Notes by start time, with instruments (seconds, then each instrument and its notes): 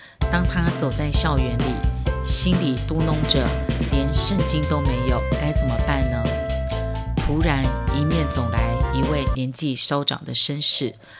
0.21 fingered electric bass C2, grand piano C3 C4 A4 E5, kick, closed hi-hat, tambourine
0.45 kick, closed hi-hat, tambourine
0.56 fingered electric bass C2
0.67 fingered electric bass C3, grand piano C4 A4 D#5, snare, clap, closed hi-hat, tambourine
0.74 grand piano E5
0.91 fingered electric bass G1, closed hi-hat, tambourine
1.14 fingered electric bass C2, grand piano C4 A4 E5, kick, closed hi-hat, tambourine
1.37 grand piano C4 A4 E5, kick, closed hi-hat, tambourine
1.48 fingered electric bass A1
1.60 grand piano C4 A4 F5, snare, clap, closed hi-hat, tambourine
1.67 grand piano G5
1.83 fingered electric bass B1, kick, closed hi-hat, tambourine
2.06 fingered electric bass C2, grand piano C3 C4 A4 C5, kick, closed hi-hat, tambourine
2.30 kick, closed hi-hat, tambourine
2.42 fingered electric bass C2
2.52 fingered electric bass C3, grand piano C4 A4 E5, snare, clap, closed hi-hat, tambourine
2.76 fingered electric bass G1, closed hi-hat
2.99 fingered electric bass A1, grand piano C4 A4 E5, snare
3.11 snare
3.22 grand piano C4 A4 E5, snare, tambourine
3.34 fingered electric bass C2, snare
3.45 grand piano C4 A4 E5, snare, clap, tambourine
3.69 fingered electric bass B1, snare, tambourine
3.81 snare
3.91 fingered electric bass C2, grand piano C3 C4 A4 E5, kick, closed hi-hat
4.16 fingered electric bass G1, harmonica E4 F#4 A4, kick, closed hi-hat
4.38 fingered electric bass C2, grand piano C4 A4 C5, harmonica C5, snare, closed hi-hat
4.62 fingered electric bass E2, closed hi-hat
4.85 fingered electric bass A1, grand piano C4 A4 C5, harmonica C5, kick, closed hi-hat
4.92 grand piano D5
5.08 fingered electric bass C2, kick, snare, closed hi-hat
5.31 grand piano C4 A4 D5, harmonica E5, snare, closed hi-hat
5.55 fingered electric bass B1, harmonica E5, kick, closed hi-hat
5.67 snare
5.78 fingered electric bass C2, grand piano C3 C4 A4 D5, kick, closed hi-hat
6.02 fingered electric bass D2, kick, closed hi-hat
6.24 grand piano C4 A4 D5, snare, closed hi-hat
6.31 grand piano E5
6.48 fingered electric bass C2, closed hi-hat
6.71 fingered electric bass A1, grand piano C4 A4 E5, closed hi-hat
6.94 grand piano A5, closed hi-hat
7.06 fingered electric bass A#1
7.17 fingered electric bass A1, grand piano G5 A5, snare, closed hi-hat
7.41 fingered electric bass A1, grand piano E5 G5, kick, closed hi-hat
7.63 fingered electric bass A#1, grand piano A#2 C4 A#4 D5, kick, closed hi-hat
7.87 fingered electric bass F2, harmonica G4 A#4 D5, kick, closed hi-hat
8.10 fingered electric bass D2, grand piano C4 A#4 E5, snare, closed hi-hat
8.35 fingered electric bass F2, closed hi-hat
8.57 fingered electric bass A#1, grand piano C4 A#4 F5, harmonica C5, kick, closed hi-hat
8.80 fingered electric bass C2, harmonica F4 G4 A#4, kick, closed hi-hat
9.03 grand piano C4 A#4 D5, harmonica C5, snare, closed hi-hat
9.26 fingered electric bass A1, harmonica D5, kick, closed hi-hat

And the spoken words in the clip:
当他走在校园里，心里嘟囔着：“连圣经都没有，该怎么办呢？”突然，迎面走来一位年纪稍长的绅士，